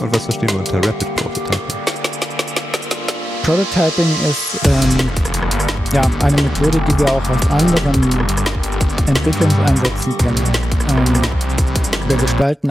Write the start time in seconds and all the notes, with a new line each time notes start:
Already playing: D3 G3 A#3 G4, riser
0.14 snare, closed hi-hat
0.31 closed hi-hat
0.48 snare, closed hi-hat
0.66 closed hi-hat
0.83 snare, closed hi-hat
1.00 closed hi-hat
1.18 snare, closed hi-hat
1.35 closed hi-hat
1.52 snare, closed hi-hat
1.70 closed hi-hat
1.87 F4, snare, closed hi-hat, shaker
1.96 shaker
2.04 snare, closed hi-hat
2.13 shaker
2.22 snare, closed hi-hat, shaker
2.30 shaker
2.39 snare, closed hi-hat
2.48 shaker
2.56 snare, closed hi-hat
2.74 snare, closed hi-hat
2.82 shaker
2.91 snare, closed hi-hat, shaker
3.08 snare, closed hi-hat, shaker
4.65 G1 D3 G3 A#3 G4, kick, closed hi-hat, crash, impact, shaker
4.73 shaker
4.82 closed hi-hat
4.91 shaker
4.99 F1, snare, closed hi-hat, shaker
5.08 cross-stick, shaker
5.17 kick, closed hi-hat
5.25 cross-stick, shaker
5.34 closed hi-hat
5.43 cross-stick
5.51 G1, closed hi-hat
5.60 cross-stick, shaker
5.69 snare, closed hi-hat, shaker
5.77 kick
5.86 closed hi-hat, shaker
5.95 shaker
6.03 G1, kick, closed hi-hat, shaker
6.12 shaker
6.21 kick, closed hi-hat
6.29 shaker
6.38 D2, snare, closed hi-hat, shaker
6.47 cross-stick, shaker
6.55 F1, closed hi-hat
6.64 cross-stick, shaker
6.73 closed hi-hat
6.90 kick, closed hi-hat
6.99 shaker
7.07 snare, closed hi-hat, shaker
7.25 closed hi-hat, shaker
7.33 shaker
7.42 G1, kick, closed hi-hat, shaker
7.51 shaker
7.59 closed hi-hat
7.68 shaker
7.77 F1, snare, closed hi-hat, shaker
7.85 cross-stick, shaker
7.94 kick, closed hi-hat
8.03 cross-stick, shaker
8.11 closed hi-hat
8.20 cross-stick
8.29 G1, closed hi-hat
8.37 cross-stick, shaker
8.46 snare, closed hi-hat, shaker
8.55 kick
8.63 closed hi-hat, shaker
8.72 shaker
8.81 G1, kick, closed hi-hat, shaker
8.89 shaker
8.98 kick, closed hi-hat
9.07 shaker
9.15 D2, snare, closed hi-hat, shaker
9.24 cross-stick, shaker
9.33 G2, closed hi-hat
9.41 cross-stick, shaker
9.50 closed hi-hat
9.67 kick, closed hi-hat
9.76 shaker
9.85 G1, snare, closed hi-hat, shaker
10.02 closed hi-hat, shaker
10.11 shaker
10.19 C2 F3 C4 G4, kick, closed hi-hat, shaker
10.28 shaker
10.37 closed hi-hat
10.46 shaker
10.54 A#1, snare, closed hi-hat, shaker
10.63 cross-stick, shaker
10.72 kick, closed hi-hat
10.80 cross-stick, shaker
10.89 closed hi-hat
10.98 cross-stick
11.06 C2, closed hi-hat
11.15 cross-stick, shaker
11.24 snare, closed hi-hat, shaker
11.32 kick
11.41 closed hi-hat, shaker
11.50 shaker
11.58 C2, kick, closed hi-hat, shaker
11.67 shaker
11.76 kick, closed hi-hat
11.84 shaker
11.93 G1, snare, closed hi-hat, shaker
12.02 cross-stick, shaker
12.10 A#1, closed hi-hat
12.19 cross-stick, shaker
12.28 closed hi-hat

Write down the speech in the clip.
und was verstehen wir unter Rapid Prototyping? Prototyping ist ähm, ja eine Methode, die wir auch aus anderen Entwicklungseinsätzen kennen. Ähm, wir gestalten